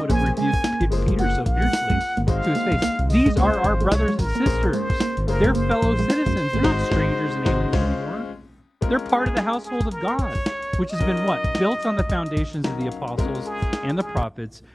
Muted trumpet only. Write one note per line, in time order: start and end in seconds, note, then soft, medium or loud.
0.00 0.12 D#5 loud
0.11 0.37 G#5 loud
0.38 0.88 G#5 loud
1.19 1.44 F#5 loud
1.47 2.30 F#5 loud
2.28 3.11 F5 loud
3.10 3.39 D#5 loud
3.37 3.94 C5 medium
3.92 4.21 C#5 loud
4.19 4.75 A#4 loud
4.74 5.28 C5 loud
5.29 5.57 A#4 medium
5.56 8.28 C5 loud
9.10 9.61 G#4 medium
9.65 9.90 G#4 medium
9.92 10.21 A#4 medium
10.19 10.92 C#5 loud
10.90 12.54 D#5 loud
13.46 13.97 G#4 medium
14.00 14.23 G#4 medium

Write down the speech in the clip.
would have rebuked P- Peter so fiercely to his face. These are our brothers and sisters. They're fellow citizens. They're not strangers and aliens anymore. They're part of the household of God, which has been what? Built on the foundations of the apostles and the prophets,